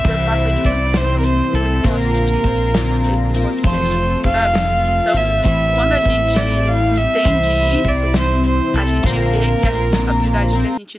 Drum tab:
CC |x-----|------|------|------|
HH |-xxxxx|xxxxxx|xxxxxx|xxxxxx|
SD |---o--|---o--|---o--|---o--|
BD |o-o---|o-o---|o-o---|o-o---|

CC |------|------|
HH |xxxxxx|xxxxxx|
SD |---o--|---o--|
BD |o-o---|o-o---|